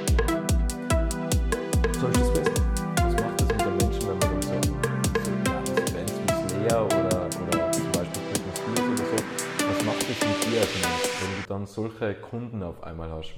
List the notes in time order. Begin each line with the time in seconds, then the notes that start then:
Already playing: E3 G3 B3 E4 G4 B4 E5
0.08 kick, closed hi-hat
0.19 cross-stick
0.28 E4 E5, closed hi-hat
0.49 kick, closed hi-hat
0.70 closed hi-hat
0.90 E4 E5, kick, closed hi-hat
1.11 closed hi-hat
1.32 kick, closed hi-hat
1.52 cross-stick, closed hi-hat
1.73 kick, closed hi-hat
1.84 cross-stick
1.94 closed hi-hat
2.14 B3 B4, kick, closed hi-hat
2.35 closed hi-hat
2.46 cross-stick
2.56 kick, closed hi-hat
2.77 closed hi-hat
2.97 C3 A3 F4 F5, kick, closed hi-hat
3.18 cross-stick, closed hi-hat
3.39 kick, closed hi-hat
3.50 cross-stick
3.59 F4 F5, closed hi-hat
3.80 kick, closed hi-hat
4.01 closed hi-hat
4.21 D4 D5, kick, closed hi-hat
4.42 closed hi-hat
4.63 kick, closed hi-hat
4.84 cross-stick, closed hi-hat
5.04 kick, closed hi-hat
5.15 cross-stick
5.25 closed hi-hat
5.46 C4 C5, kick, closed hi-hat
5.66 closed hi-hat
5.77 cross-stick
5.87 kick, closed hi-hat
6.08 closed hi-hat
6.28 E3 E4 E5, kick, closed hi-hat, riser
6.49 closed hi-hat
6.70 kick, closed hi-hat
6.90 E4 E5, closed hi-hat
7.11 kick, closed hi-hat
7.32 closed hi-hat
7.52 E4 E5, kick, closed hi-hat
7.73 open hi-hat
7.94 kick, closed hi-hat
8.14 closed hi-hat
8.35 kick, closed hi-hat
8.56 closed hi-hat
8.76 B3 B4, kick, closed hi-hat
8.97 closed hi-hat
9.18 kick, closed hi-hat
9.39 open hi-hat
9.59 D3 G3 B3 D4 G4 B4 D5, kick, closed hi-hat
9.80 kick, closed hi-hat
10.01 kick, closed hi-hat
10.21 D4 D5, kick, closed hi-hat
10.42 kick, closed hi-hat
10.63 kick, closed hi-hat
10.83 B3 B4, kick, closed hi-hat
11.04 kick, open hi-hat